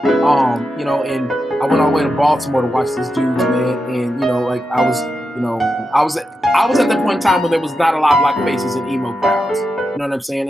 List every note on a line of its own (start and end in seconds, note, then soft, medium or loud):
0.03 1.69 C#3 medium
0.03 1.69 G#3 medium
0.03 1.72 B3 soft
0.03 1.68 E5 medium
0.08 1.73 E4 medium
0.08 1.28 B4 soft
0.88 1.28 D#5 soft
1.08 1.45 C#5 soft
1.30 1.56 B4 medium
1.51 1.80 G#4 medium
1.70 3.37 F#2 medium
1.70 3.37 C#3 soft
1.70 3.38 E3 soft
1.70 3.38 G#3 soft
1.70 3.37 A#3 soft
1.70 3.38 D#4 medium
2.55 2.94 A#4 soft
2.76 3.12 G#4 soft
2.97 3.22 F#4 medium
3.17 3.46 E4 soft
3.35 6.70 B2 soft
3.35 6.70 F#3 medium
3.35 4.75 A#3 soft
3.35 4.24 C#5 medium
3.40 4.78 D#4 medium
3.40 5.02 A#4 medium
4.22 4.80 D#5 medium
4.76 6.70 A#3 soft
4.76 6.72 D#4 medium
4.76 5.57 F5 medium
5.60 6.40 F#5 medium
6.43 8.08 F5 medium
6.43 7.23 G#5 medium
6.72 8.38 C#3 soft
6.72 8.38 B3 soft
6.72 8.39 D4 medium
6.72 8.39 F4 medium
7.27 8.06 A#5 loud
8.11 9.23 F5 medium
8.11 9.21 B5 loud
8.36 9.98 G2 soft
8.36 9.98 G3 soft
8.36 9.98 B3 soft
8.41 9.98 F4 soft
9.22 9.74 G4 soft
9.22 9.98 D5 medium
9.22 9.98 F5 medium
9.22 9.98 B5 medium
9.49 9.92 A4 soft
9.78 9.98 B4 medium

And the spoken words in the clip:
Um, you know, and I went all the way to Baltimore to watch these dudes, man. And you know, like I was, you know, I was I was at the point in time when there was not a lot of black faces in emo crowds. You know what I'm saying?